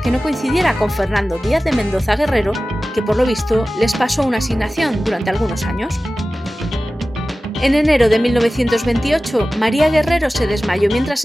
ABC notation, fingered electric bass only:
X:1
M:4/4
L:1/16
Q:"Swing 16ths" 1/4=108
K:Bb
V:1 name="Fingered electric bass" clef=bass
F,,, z2 ^G,,, A,,,2 z G,,, z2 C,,2 A,,,2 A,,, z | F,,,2 z ^G,,, z4 z C,, z C,, z A,,, z G,,, | F,,, z2 A,,, z2 C,,2 F,, z F,, E,, F,, E,, z A,,, | B,,,2 z C,, z4 z D,, z D,, z C,, z _A,,, |
B,,, z2 C,, z2 D,,2 z2 C,,2 F,,2 D,, z |]